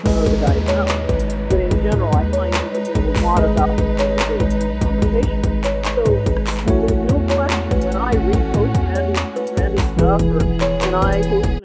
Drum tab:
CC |x---------------|----------------|----------------|----------------|
HH |x-x-x-x-x-xxx-x-|x-x-x-x-x-xxx-o-|x-x-x-x-x-xxx-x-|x-x-x-x-x-x-x-o-|
CP |------x-x-------|--------x-----x-|------x-x-------|------x-x-----xx|
SD |----------------|----------------|----------------|-------------r--|
BD |o-o-o-----o---o-|o-o-o-------o-o-|o-o-o-----o---o-|o-o-o-----o-o---|

CC |----------------|----------------|----------------|
HH |x-x-x-x-x-xxx-x-|x-x-x-x-x-xxx-o-|x-x-x-x-x-xxx-x-|
CP |------x-x-------|--------x-----x-|------x-x-------|
SD |----------------|----------------|----------------|
BD |o-o-o-----o---o-|o-o-o-------o-o-|o-o-o-----o---o-|